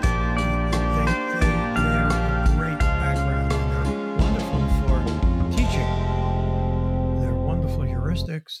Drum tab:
RD |----------------|----------------|x---------------|
HH |x-x-x-x-x-x-x-x-|x-x-x-x---------|----------------|
SD |----r-------r---|----r---oo---o--|----------------|
T2 |----------------|----------o-----|----------------|
FT |----------------|---------------o|----------------|
BD |o-------o-----o-|o-------o--oo-o-|o---------------|